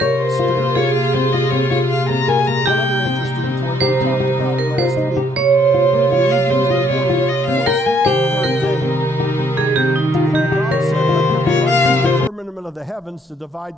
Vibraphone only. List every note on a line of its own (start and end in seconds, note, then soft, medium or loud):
0.00 0.79 A#4 loud
0.75 2.71 G#4 medium
2.66 3.77 G4 medium
3.81 4.54 C5 loud
4.58 4.76 A#4 medium
4.78 5.14 C5 medium
5.36 7.63 C#5 loud
7.66 8.02 A#4 medium
8.05 8.44 C5 medium
8.44 9.61 A#4 medium
9.57 9.77 G#4 medium
9.76 9.94 G4 medium
9.96 10.35 D#4 medium
10.35 10.73 G4 medium
10.72 12.27 A#4 medium